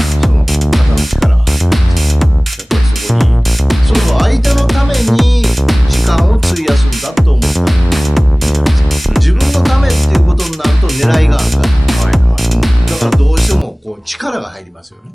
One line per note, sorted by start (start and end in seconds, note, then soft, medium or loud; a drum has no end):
0.00 0.41 D2 loud
0.12 closed hi-hat medium
0.23 kick loud
0.23 closed hi-hat medium
0.48 1.03 D2 medium
0.48 open hi-hat loud
0.55 closed hi-hat medium
0.61 closed hi-hat medium
0.73 kick loud
0.73 snare loud
0.73 closed hi-hat medium
0.97 open hi-hat loud
1.11 1.18 D1 loud
1.11 closed hi-hat medium
1.22 kick loud
1.22 closed hi-hat medium
1.47 1.56 D2 loud
1.47 open hi-hat loud
1.60 1.98 F2 medium
1.60 closed hi-hat medium
1.72 kick loud
1.72 snare loud
1.72 closed hi-hat medium
1.97 2.40 D2 medium
1.97 open hi-hat loud
2.10 closed hi-hat medium
2.21 kick loud
2.21 closed hi-hat medium
2.46 open hi-hat loud
2.53 closed hi-hat medium
2.59 closed hi-hat medium
2.71 kick loud
2.71 snare loud
2.71 closed hi-hat medium
2.96 open hi-hat loud
3.09 3.39 A#2 medium
3.09 closed hi-hat soft
3.21 kick loud
3.21 closed hi-hat medium
3.45 3.54 A#1 loud
3.45 open hi-hat loud
3.59 3.97 C#2 medium
3.59 closed hi-hat soft
3.70 kick loud
3.70 snare loud
3.70 closed hi-hat medium
3.95 4.38 A#1 loud
3.95 snare medium
3.95 open hi-hat loud
4.08 closed hi-hat medium
4.20 kick loud
4.20 closed hi-hat medium
4.45 5.00 A#1 medium
4.45 open hi-hat loud
4.51 closed hi-hat medium
4.58 closed hi-hat medium
4.69 kick loud
4.69 snare loud
4.69 closed hi-hat medium
4.94 open hi-hat loud
5.07 5.15 A#2 loud
5.07 closed hi-hat soft
5.19 kick loud
5.19 closed hi-hat medium
5.44 5.52 A#1 loud
5.44 open hi-hat loud
5.57 5.95 C#2 medium
5.57 closed hi-hat medium
5.69 kick loud
5.69 snare loud
5.69 closed hi-hat medium
5.93 6.18 A#1 loud
5.93 open hi-hat loud
6.07 closed hi-hat medium
6.18 6.35 D#2 medium
6.18 kick loud
6.18 closed hi-hat medium
6.43 6.51 F2 loud
6.43 open hi-hat loud
6.50 closed hi-hat medium
6.56 closed hi-hat medium
6.68 kick loud
6.68 snare loud
6.68 closed hi-hat medium
6.92 open hi-hat loud
7.06 closed hi-hat soft
7.17 kick loud
7.17 closed hi-hat medium
7.42 7.51 D2 loud
7.42 open hi-hat loud
7.55 7.93 F2 medium
7.55 closed hi-hat medium
7.67 kick loud
7.67 snare loud
7.67 closed hi-hat medium
7.92 8.35 D2 loud
7.92 snare medium
7.92 open hi-hat loud
8.05 closed hi-hat soft
8.17 kick loud
8.17 closed hi-hat medium
8.41 8.97 D2 medium
8.41 open hi-hat loud
8.48 closed hi-hat medium
8.55 closed hi-hat medium
8.66 kick loud
8.66 snare loud
8.66 closed hi-hat medium
8.91 open hi-hat loud
9.04 9.12 D1 loud
9.04 closed hi-hat soft
9.16 kick loud
9.16 closed hi-hat medium
9.40 9.49 D2 loud
9.40 open hi-hat loud
9.54 9.91 F2 medium
9.54 closed hi-hat medium
9.65 kick loud
9.65 snare loud
9.65 closed hi-hat medium
9.90 10.33 D2 medium
9.90 open hi-hat loud
10.03 closed hi-hat medium
10.15 kick loud
10.15 closed hi-hat medium
10.40 open hi-hat loud
10.46 closed hi-hat medium
10.53 closed hi-hat medium
10.64 kick loud
10.64 snare loud
10.64 closed hi-hat medium
10.89 open hi-hat loud
11.03 11.32 A#2 medium
11.03 closed hi-hat soft
11.14 kick loud
11.14 closed hi-hat medium
11.39 11.47 A#1 loud
11.39 open hi-hat loud
11.52 11.90 C#2 medium
11.52 closed hi-hat medium
11.64 kick loud
11.64 snare loud
11.64 closed hi-hat medium
11.88 12.31 A#1 loud
11.88 snare medium
11.88 open hi-hat loud
12.02 closed hi-hat medium
12.13 kick loud
12.13 closed hi-hat medium
12.38 12.93 A#1 medium
12.38 open hi-hat loud
12.45 closed hi-hat medium
12.51 closed hi-hat medium
12.63 kick loud
12.63 snare loud
12.63 closed hi-hat medium
12.88 open hi-hat loud
13.01 13.08 A#2 loud
13.01 closed hi-hat medium
13.12 kick loud
13.12 closed hi-hat medium
13.37 13.46 A#1 loud
13.37 open hi-hat loud
13.51 13.62 C#2 medium
13.51 closed hi-hat medium